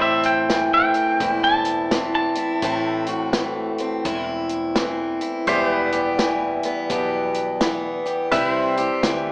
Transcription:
0.00 0.92 A1 medium
0.00 1.21 A2 medium
0.00 2.61 A3 medium
0.00 0.95 C4 medium
0.00 1.21 E4 medium
0.00 5.43 C5 medium
0.00 0.05 D5 medium
0.00 0.25 E5 medium
0.05 5.44 E5 medium
0.23 0.72 G5 medium
0.23 closed hi-hat medium
0.50 1.92 E3 medium
0.50 snare loud
0.50 closed hi-hat medium
0.74 1.42 G5 medium
0.94 1.92 C4 medium
0.94 closed hi-hat medium
1.20 2.34 E1 medium
1.20 2.63 E2 medium
1.20 2.36 E4 medium
1.20 kick loud
1.20 closed hi-hat medium
1.44 2.13 A5 loud
1.65 closed hi-hat medium
1.91 3.11 E3 medium
1.91 2.60 C4 medium
1.91 snare loud
1.91 closed hi-hat medium
2.15 4.25 A5 loud
2.35 2.65 E4 medium
2.35 closed hi-hat medium
2.62 3.76 A1 medium
2.62 4.05 A2 medium
2.62 5.44 A3 medium
2.62 3.79 C4 medium
2.62 3.08 E4 medium
2.62 kick loud
2.62 closed hi-hat medium
3.06 4.05 F#4 medium
3.06 closed hi-hat medium
3.33 4.76 E3 medium
3.33 snare loud
3.33 closed hi-hat medium
3.78 4.76 C4 medium
3.78 closed hi-hat medium
4.05 5.19 E1 medium
4.05 5.46 E2 medium
4.05 5.21 E4 medium
4.05 kick medium
4.05 closed hi-hat medium
4.49 closed hi-hat medium
4.76 6.18 E3 medium
4.76 5.44 C4 medium
4.76 snare loud
4.76 closed hi-hat medium
5.21 5.48 E4 medium
5.21 closed hi-hat medium
5.47 6.61 E1 medium
5.47 8.32 E2 medium
5.47 8.31 G3 medium
5.47 6.63 B3 medium
5.47 5.92 G4 medium
5.47 5.68 C5 medium
5.47 8.30 E5 medium
5.47 kick loud
5.47 closed hi-hat medium
5.68 8.29 B4 medium
5.92 6.91 G4 medium
5.92 closed hi-hat medium
6.19 7.60 E3 medium
6.19 snare loud
6.19 closed hi-hat medium
6.63 7.60 B3 medium
6.63 closed hi-hat medium
6.90 8.03 B1 medium
6.90 7.61 B2 medium
6.90 8.04 G4 medium
6.90 kick loud
6.90 closed hi-hat medium
7.34 closed hi-hat medium
7.61 9.03 E3 medium
7.61 8.32 B3 medium
7.61 snare loud
7.61 closed hi-hat medium
8.06 8.29 G4 medium
8.06 closed hi-hat medium
8.32 8.89 C2 medium
8.32 9.03 C3 medium
8.32 9.31 G3 medium
8.32 9.31 C4 medium
8.32 8.78 E4 medium
8.32 8.52 B4 medium
8.32 9.31 E5 medium
8.32 kick loud
8.32 closed hi-hat medium
8.52 9.31 C5 medium
8.77 9.31 G4 medium
8.77 closed hi-hat medium
9.03 9.31 D2 medium
9.03 9.31 E3 medium
9.03 snare loud
9.03 closed hi-hat medium

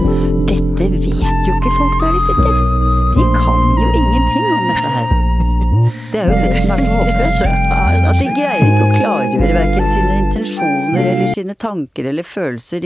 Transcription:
0.01 1.17 F1 loud
0.01 2.32 F3 medium
0.01 2.33 C4 medium
0.01 2.34 D4 medium
0.06 2.35 G4 medium
0.06 2.36 A4 medium
1.22 2.34 F1 loud
1.22 1.58 A5 medium
1.61 2.01 C6 loud
2.00 3.16 D#6 loud
2.36 3.13 B1 loud
2.36 3.15 B2 medium
2.36 3.15 B3 medium
2.36 3.16 D#4 medium
2.36 3.16 A#4 medium
2.36 3.17 C#5 medium
3.13 4.29 A#1 loud
3.13 6.22 A#2 medium
3.13 6.23 A#3 medium
3.13 6.24 D4 medium
3.13 3.78 C6 loud
3.18 6.24 A3 medium
3.18 6.25 C5 medium
3.77 5.89 A#5 loud
5.11 5.73 A#1 loud
5.71 5.88 A#2 loud
6.24 7.41 F1 loud
6.24 8.56 F3 medium
6.24 8.57 G3 medium
6.24 8.56 C4 medium
6.24 6.64 F5 medium
6.29 8.58 A4 medium
6.29 8.59 D5 medium
6.67 7.47 F5 loud
7.45 7.85 F1 loud
7.45 8.23 G5 loud
7.84 8.20 F2 loud
8.23 9.36 G#5 loud
8.60 8.99 G#2 loud
8.60 9.38 G#3 medium
8.60 9.39 D#4 medium
8.60 9.39 F#4 medium
8.60 9.40 A#4 medium
8.60 9.40 C5 medium
9.36 10.34 G1 loud
9.36 10.90 G3 medium
9.36 10.91 D4 medium
9.36 10.92 F4 medium
9.40 10.93 A4 medium
9.40 10.94 B4 medium
9.40 9.81 F5 loud
9.79 10.30 A5 loud
10.57 10.97 G5 loud
10.92 11.34 C3 medium
10.92 11.34 G3 medium
10.92 11.34 A#3 medium
10.92 11.34 F5 medium
10.96 11.34 D4 medium
10.96 11.34 F4 medium
10.96 11.34 A4 medium

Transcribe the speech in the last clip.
Dette vet jo ikke folk der de sitter. De kan jo ingenting om dette her. Det er jo det som er så håpløst. At de greier ikke å klargjøre verken sine intensjoner eller sine tanker eller følelser.